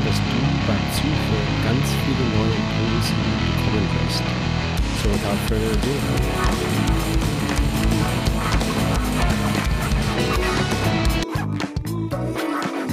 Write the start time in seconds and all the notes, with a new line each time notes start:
0.06 G#1 C#2 G#2 C#3
0.25 C#1 C#2 G#2 C#3
0.42 C#2 G#2 C#3
0.60 C#1 C#2 G#2 C#3
0.77 C#2 G#2 C#3
0.95 C#1 C#2 G#2 C#3
1.13 C#1 C#2 G#2 C#3
1.29 G#1 C#2 G#2 C#3
1.47 G#1 C#2 G#2 C#3
1.64 C#1 C#2 G#2 C#3
1.82 C#2 G#2 C#3
1.99 C#1 A2 E3 A3
2.17 A2 E3 A3
2.34 C#1 A2 E3 A3
2.50 C#1 A2 E3 A3
2.68 G#1 A2 E3 A3
2.86 G#1 A2 E3 A3
3.04 C#1 A2 E3 A3
3.21 C#2 A2 E3 A3
3.37 E1 E2 B2 E3
3.57 E2 B2 E3
3.73 E1 E2 B2 E3
3.91 E1 E2 B2 E3
4.07 B1 E2 B2 E3
4.26 B1 E2 B2 E3
4.41 E1 E2 B2
4.45 B2 E3
4.62 E2 B2 E3
4.77 C#1 C#2 G#2 C#3, kick, crash
4.95 C#2 G#2 C#3, open hi-hat
5.05 kick
5.13 C#1 C#2 G#2 C#3, snare, open hi-hat
5.30 C#1 C#2 G#2 C#3, open hi-hat
5.47 G#1 C#2 G#2 C#3, kick, open hi-hat
5.64 G#1 C#2 G#2 C#3, open hi-hat
5.74 kick
5.82 C#1 C#2 G#2 C#3, snare, open hi-hat
5.99 C#2 G#2 C#3, open hi-hat
6.17 C#1 C#2 G#2 C#3, kick, open hi-hat
6.35 C#2 G#2 C#3, open hi-hat
6.44 kick
6.52 C#1 C#2 G#2 C#3, snare, open hi-hat
6.70 C#1 C#2 G#2 C#3, open hi-hat
6.87 G#1 C#2 G#2 C#3, kick, open hi-hat
7.04 G#1 C#2 G#2 C#3, open hi-hat
7.14 kick
7.21 C#1 C#2 G#2 C#3, snare, open hi-hat
7.39 C#2 G#2 C#3, open hi-hat
7.56 C#1 A2 E3 A3, kick, open hi-hat
7.73 A2 E3 A3, open hi-hat
7.83 kick
7.91 C#1 A2 E3 A3, snare, open hi-hat
8.08 C#1 A2 E3 A3, open hi-hat
8.26 G#1 A2 E3 A3, kick, open hi-hat
8.44 G#1 A2 E3 A3, open hi-hat
8.53 kick
8.60 C#1 A2 E3 A3, snare, open hi-hat
8.78 C#2 A2 E3 A3, open hi-hat
8.94 G#1 G#2 D#3 G#3, kick, open hi-hat
9.12 G#2 D#3 G#3, open hi-hat
9.22 kick
9.30 G#1 G#2 D#3 G#3, snare, open hi-hat
9.46 G#1 G#2 D#3 G#3, open hi-hat
9.65 D#2 G#2 D#3 G#3, kick, open hi-hat
9.82 D#1 G#2 D#3 G#3, open hi-hat
9.92 kick
9.99 G#1 G#2 D#3 G#3, snare
10.18 C2 G#2 D#3 G#3 B3 B4, snare
10.34 C#1 C#2 G#2 C#3 C#4 C#5, kick, crash
10.53 C#1
10.61 F#4 F#5
10.68 C#1 C#2 G#2 C#3, snare, crash
10.86 C#1 C#2 G#2 C#3 E4 E5
11.03 C#1 C#2 G#2 C#3, kick, crash